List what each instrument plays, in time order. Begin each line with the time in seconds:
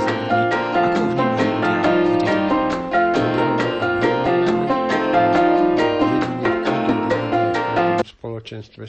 Already playing: grand piano A#4 A#5
0.06 upright bass A#1, steel-string acoustic guitar D3 A#3 C4 F4, high bongo, claves, maracas
0.29 steel-string acoustic guitar A#3 C4 F4, grand piano F4 F5 F6, high bongo, maracas
0.40 upright bass A#1
0.51 steel-string acoustic guitar D3 A#3 C4 F4, grand piano A#3 A#4 A#5, high bongo, claves, maracas
0.72 grand piano F3 F4 F5, steel-string acoustic guitar A#3 C4 F4, maracas
0.84 upright bass G1
0.95 upright bass F1, muted steel-string acoustic guitar stroke, high bongo, maracas
1.16 upright bass F1, steel-string acoustic guitar A3 C4 F4, grand piano C4 C5 C6, high bongo, maracas
1.37 upright bass A#1, steel-string acoustic guitar C3 D#3 A3 C4 F4, high bongo, low bongo, claves, maracas
1.62 grand piano F3 F4 F5, high bongo, maracas
1.83 upright bass D#2, steel-string acoustic guitar D#3 G3 D#4 F4, grand piano F3 F4 F5, high bongo, maracas
2.04 steel-string acoustic guitar G3 D#4 F4, high bongo, maracas
2.17 upright bass D#2
2.25 steel-string acoustic guitar D#3 G3 D#4 F4, grand piano A#3 A#4 A#5, high bongo, claves, maracas
2.48 steel-string acoustic guitar G3 D#4 F4, grand piano C4 C5 C6, maracas
2.59 upright bass A#1
2.70 upright bass F2, muted steel-string acoustic guitar stroke, high bongo, maracas
2.91 upright bass F2, steel-string acoustic guitar A3 C4 F4, grand piano F4 F5 F6, high bongo, claves, maracas
3.13 upright bass C2, steel-string acoustic guitar C3 D#3 A3 C4 F4, high bongo, low bongo, maracas
3.38 grand piano A#4 A#5, high bongo, maracas
3.58 upright bass A#1, steel-string acoustic guitar D3 A#3 C4 F4, high bongo, claves, maracas
3.80 steel-string acoustic guitar A#3 C4 F4, grand piano F4 F5 F6, high bongo, maracas
3.92 upright bass A#1
4.01 steel-string acoustic guitar D3 A#3 C4 F4, grand piano A#3 A#4 A#5, high bongo, claves, maracas
4.24 grand piano F3 F4 F5, steel-string acoustic guitar A#3 C4 F4, maracas
4.36 upright bass G1
4.46 upright bass F1, muted steel-string acoustic guitar stroke, high bongo, maracas
4.67 upright bass F1, steel-string acoustic guitar A3 C4 F4, grand piano C4 C5 C6, high bongo, maracas
4.89 upright bass C2, steel-string acoustic guitar C3 D#3 A3 C4 F4, high bongo, low bongo, claves, maracas
5.13 grand piano F3 F4 F5, high bongo, maracas
5.33 upright bass D#2, steel-string acoustic guitar D#3 G3 D#4 F4, grand piano F3 F4 F5, high bongo, maracas
5.55 steel-string acoustic guitar G3 D#4 F4, high bongo, maracas
5.68 upright bass D#2
5.77 steel-string acoustic guitar D#3 G3 D#4 F4, grand piano A#3 A#4 A#5, high bongo, claves, maracas
5.99 steel-string acoustic guitar G3 D#4 F4, grand piano C4 C5 C6, maracas
6.12 upright bass D#2
6.21 upright bass F2, muted steel-string acoustic guitar stroke, high bongo, maracas
6.43 upright bass F2, steel-string acoustic guitar A3 C4 F4, grand piano F4 F5 F6, high bongo, claves, maracas
6.65 upright bass C2, steel-string acoustic guitar C3 D#3 A3 C4 F4, high bongo, maracas
6.88 grand piano A#3 A#4 A#5, low bongo, maracas
7.10 upright bass A#1, steel-string acoustic guitar D3 A#3 C4 F4, cowbell, claves, maracas
7.32 steel-string acoustic guitar A#3 C4 F4, grand piano F4 F5 F6, maracas
7.43 upright bass A#1
7.54 steel-string acoustic guitar D3 A#3 C4 F4, grand piano A#3 A#4 A#5, cowbell, claves, maracas
7.76 grand piano F3 F4 F5, steel-string acoustic guitar A#3 C4 F4, cowbell, maracas
7.87 upright bass G1
7.98 upright bass F1, muted steel-string acoustic guitar stroke, maracas